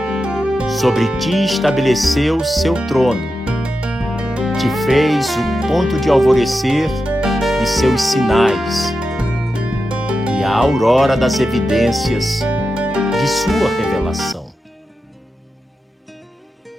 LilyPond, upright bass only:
\new Staff \with { instrumentName = "Upright bass" } { \clef bass \time 4/4 \key g \minor \tempo 4 = 168 d,4. a,,4. g,,4~ | g,,4. d,4. ees,4~ | ees,4. bes,,4. a,,4~ | a,,4. ees,4. d,4~ |
d,4. a,,4. g,,4~ | g,,4. d,4. ees,4~ | ees,4. bes,,4. a,,4~ | a,,4. ees,4. d,4~ |
d,4. a,,4. g,,4~ | g,,4. d,4. ees,4 | }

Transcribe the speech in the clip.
sobre ti estabeleceu seu trono, te fez o ponto de alvorecer de seus sinais e a aurora das evidências de sua revelação.